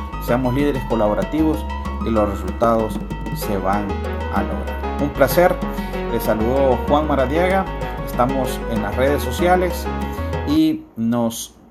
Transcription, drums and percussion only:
0.12 high conga, low agogo
0.28 cowbell, high conga, low conga, low agogo
0.44 high conga, low conga
0.59 cowbell, high conga, low agogo
0.75 cowbell, high conga, low agogo
0.90 cowbell, high conga, low agogo
1.06 high conga
1.22 cowbell, high conga, low agogo
1.38 high conga, low agogo
1.54 cowbell, high conga
1.70 high conga, low agogo
1.85 cowbell, high conga, low timbale, low agogo
2.01 high conga
2.16 cowbell, high conga, low agogo
2.32 high conga
2.47 cowbell, high conga, low agogo
2.63 high bongo, high conga, low agogo
2.79 cowbell, high bongo, high conga, low agogo
2.90 high conga
2.95 low bongo
3.00 high conga
3.10 cowbell, low bongo, low conga, low agogo
3.21 low conga
3.26 cowbell, low bongo, low agogo
3.32 low conga
3.42 cowbell, high conga, low agogo
3.58 high conga
3.73 cowbell, high conga, low agogo
3.89 high conga, low agogo
4.04 cowbell, high conga
4.20 high conga, low agogo
4.36 cowbell, high conga, low timbale, low agogo
4.52 high conga
4.67 cowbell, high conga, low agogo
4.84 high conga
4.99 cowbell, high conga, low agogo
5.15 high conga, low agogo
5.30 cowbell, high conga, low conga, low agogo
5.47 high conga
5.62 cowbell, high conga, low timbale, low agogo
5.77 cowbell, high conga, low agogo
5.93 cowbell, low agogo
6.09 high conga
6.25 cowbell, high conga, low agogo
6.40 high conga, low agogo
6.56 cowbell, high conga
6.72 high conga, low agogo
6.88 cowbell, high conga, low agogo
7.03 high conga
7.19 cowbell, high conga, low agogo
7.35 high conga
7.50 cowbell, high conga, low agogo
7.66 high conga, low agogo
7.81 cowbell, high conga, low conga, low agogo
7.98 high conga, low conga
8.13 cowbell, high conga, low timbale, low agogo
8.29 cowbell, high conga, low agogo
8.44 cowbell, low agogo
8.60 high conga
8.76 cowbell, high conga, low agogo
8.92 high conga, low agogo
9.07 cowbell, high conga
9.23 high conga, low agogo
9.38 cowbell, high conga, low agogo
9.55 high conga
9.70 cowbell, high conga, low agogo
9.86 high conga
10.01 cowbell, high conga, low agogo
10.17 high conga, low agogo
10.33 cowbell, high conga, low conga, low agogo
10.49 high conga

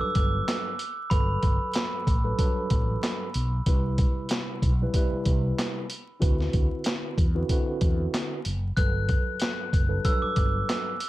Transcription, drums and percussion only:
0.15 kick, closed hi-hat
0.48 snare, clap, closed hi-hat
0.79 closed hi-hat
1.11 kick, closed hi-hat
1.43 kick, closed hi-hat
1.74 snare, clap, closed hi-hat
2.07 kick, closed hi-hat
2.39 kick, closed hi-hat
2.70 kick, closed hi-hat
3.03 snare, clap, closed hi-hat
3.34 closed hi-hat
3.66 kick, closed hi-hat
3.98 kick, closed hi-hat
4.29 snare, clap, closed hi-hat
4.62 kick, closed hi-hat
4.94 kick, closed hi-hat
5.26 kick, closed hi-hat
5.59 snare, clap, closed hi-hat
5.90 closed hi-hat
6.22 kick, closed hi-hat
6.40 snare
6.53 kick, closed hi-hat
6.84 snare, clap, closed hi-hat
7.18 kick, closed hi-hat
7.49 kick, closed hi-hat
7.81 kick, closed hi-hat
8.14 snare, clap, closed hi-hat
8.45 closed hi-hat
8.77 kick, closed hi-hat
9.09 kick, closed hi-hat
9.40 snare, clap, closed hi-hat
9.73 kick, closed hi-hat
10.05 kick, closed hi-hat
10.36 kick, closed hi-hat
10.69 snare, clap, closed hi-hat
11.00 closed hi-hat

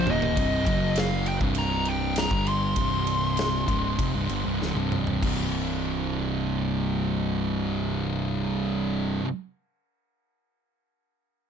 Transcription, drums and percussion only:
0.07 mid tom
0.22 floor tom
0.37 kick, ride
0.66 kick, ride
0.96 snare, ride
1.26 ride
1.41 kick
1.55 ride
1.85 ride
2.16 snare, ride
2.31 kick
2.47 ride
2.76 kick, ride
3.07 ride
3.37 snare, ride
3.68 kick, ride
3.99 kick, ride
4.29 ride
4.62 snare
4.92 mid tom
5.07 floor tom
5.23 kick, crash

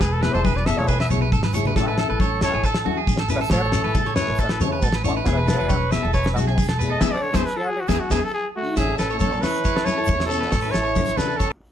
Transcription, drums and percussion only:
0.00 kick, snare, muted conga, low agogo, shekere
0.22 snare, low agogo
0.35 shekere
0.45 kick, high conga, low conga, shekere
0.57 snare
0.66 snare, low agogo, shekere
0.88 kick, muted conga, shekere
1.00 snare, low agogo
1.10 high conga, low conga, shekere
1.22 high conga
1.32 kick, high conga, shekere
1.43 snare, high conga, low agogo
1.54 low conga, shekere
1.65 low conga, shekere
1.76 kick, snare, muted conga, low agogo, shekere
1.98 snare, low agogo
2.20 kick, high conga, shekere
2.41 snare, low agogo, shekere
2.64 kick, muted conga, shekere
2.74 snare, low agogo
2.86 muted conga, high conga
3.07 kick, high conga, shekere
3.17 snare, low agogo
3.29 muted conga, shekere
3.40 snare
3.50 kick, snare, muted conga, low agogo, shekere
3.72 snare, low agogo, shekere
3.95 kick, high conga, low conga, shekere
4.05 snare
4.16 snare, low agogo, shekere
4.39 kick, muted conga, shekere
4.49 snare, low agogo
4.60 muted conga, high conga, low conga, shekere
4.82 kick, high conga, shekere
4.92 snare, low agogo
5.05 muted conga, shekere
5.26 kick, snare, muted conga, low agogo, shekere
5.48 snare, low agogo, shekere
5.70 kick, high conga, shekere
5.91 snare, low agogo, shekere
6.14 kick, snare, muted conga, shekere
6.25 snare, low agogo
6.36 muted conga, high conga, shekere
6.48 snare
6.58 kick, high conga, shekere
6.69 snare, low agogo
6.80 muted conga, shekere
7.01 kick, snare, high conga, low agogo, shekere
7.34 kick, snare, high conga, low agogo, shekere
7.88 kick, snare, high conga, low agogo, shekere
8.10 kick, snare, high conga, low agogo, shekere
8.76 kick, snare, crash, muted conga, low agogo, shekere
8.99 snare, muted conga, low agogo, shekere
9.10 shekere
9.20 kick, high conga, shekere
9.32 shekere
9.43 snare, low agogo, shekere
9.55 shekere
9.64 kick, snare, muted conga, shekere
9.76 snare, low agogo
9.86 high conga, shekere
9.98 shekere
10.07 kick, high conga, shekere
10.20 snare, low agogo, shekere
10.31 shekere
10.42 snare
10.52 kick, snare, muted conga, low agogo, shekere
10.74 snare, muted conga, low agogo, shekere
10.85 shekere
10.96 kick, high conga, low conga, shekere
11.07 snare, shekere
11.17 snare, muted conga, high conga, low conga, low agogo, shekere
11.30 shekere
11.40 kick, snare, muted conga, shekere

